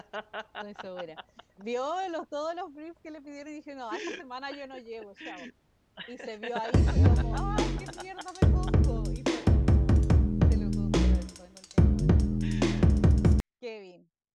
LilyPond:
<<
  \new Staff \with { instrumentName = "808-style bass" } { \clef bass \time 4/4 \key e \major \tempo 4 = 143 r1 | r1 | r1 | r1 |
fis,,8 fis,16 fis,,4.~ fis,,16 r4. | fis,,8. fis,,4 r8. fis,,8 fis,,8 fis,,8 | e,,8. e,,4~ e,,16 b,,8 r4. | e,,8 gis,,16 e,,4.~ e,,16 e,,8 e,,8 e,,8 | }
  \new DrumStaff \with { instrumentName = "Drums" } \drummode { \time 4/4 hh4 hh8 hh8 \tuplet 3/2 { hh16 r16 r16 hh16 hh16 hh16 hh16 r16 r16 hh16 hh16 hh16 } | hh8 hh8 hh8 hh16 hh16 hh8 hh8 \tuplet 3/2 { hh16 r16 r16 hh16 hh16 hh16 } | hh4 hh8 hh8 \tuplet 3/2 { hh16 r16 r16 hh16 hh16 hh16 hh16 r16 r16 hh16 hh16 hh16 } | r4 r4 r4 r4 |
<cymc hh bd>8. bd16 hh8 hh8 \tuplet 3/2 { <hh sn>16 r16 r16 hh16 hh16 hh16 hh16 r16 r16 hh16 hh16 hh16 } | <hh bd>8 hh16 bd16 hh8 hh16 hh16 <hh sn>8 <hh bd>8 \tuplet 3/2 { <hh bd>16 r16 r16 <hh bd>16 hh16 hh16 } | <hh bd>8. bd16 hh8 hh8 \tuplet 3/2 { <hh sn>16 r16 r16 hh16 hh16 hh16 hh16 r16 r16 hh16 hh16 hh16 } | <hh bd>8 hh16 bd16 hh8 hh16 hh16 \tuplet 3/2 { <hh sn>16 r16 r16 <hh bd>16 hh16 hh16 <hh bd>16 hh16 hh16 <hh hho bd>16 hh16 r16 } | }
>>